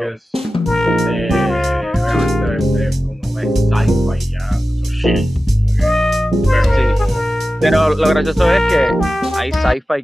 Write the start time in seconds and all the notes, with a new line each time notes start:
0.34 snare
0.44 high tom
0.54 mid tom
0.66 A#1 A#4, open hi-hat
0.86 F3 A#3 D#4 G#4
0.98 closed hi-hat
1.18 muted upright bass stroke
1.29 C#2 G3 C4 F4 G4 A#4, open hi-hat
1.49 F4
1.63 closed hi-hat
1.82 D#4, muted upright bass stroke
1.94 A#1 F4, open hi-hat
2.07 snare
2.13 D#3 G#3 C#4 G4
2.18 snare
2.28 closed hi-hat
2.47 F2
2.59 F1 G#3 C#4 G4 C5, open hi-hat
2.92 closed hi-hat
3.11 muted upright bass stroke
3.23 A#1, open hi-hat
3.43 G#3 C#4 G4 C5
3.55 A1, closed hi-hat
3.75 open hi-hat
3.87 F1 G3 C4 F4 A#4, open hi-hat
4.20 closed hi-hat
4.39 open hi-hat
4.51 A#1, open hi-hat
4.84 closed hi-hat
5.04 F3 A#3 D#4 G#4
5.15 F1, open hi-hat
5.36 kick
5.47 G#1, closed hi-hat
5.68 open hi-hat
5.79 A#1 D#5, open hi-hat
6.12 closed hi-hat
6.31 G3 C4 F4 G#4, open hi-hat
6.44 G1 C5, open hi-hat
6.64 A#4, kick, ride
6.96 G#4, open hi-hat
7.08 A#1 A#4, open hi-hat
7.40 closed hi-hat
7.61 F3 A#3 D#4 G4, open hi-hat
7.72 G1, open hi-hat
8.04 G3 C4 F4 G#4, closed hi-hat
8.25 open hi-hat
8.36 A#1 A#4, open hi-hat
8.69 closed hi-hat
8.89 F3 A#3 D#4 G4, muted upright bass stroke
9.00 D#2 G4, open hi-hat
9.22 snare
9.31 G4, closed hi-hat
9.51 D#4, kick, ride
9.65 A#1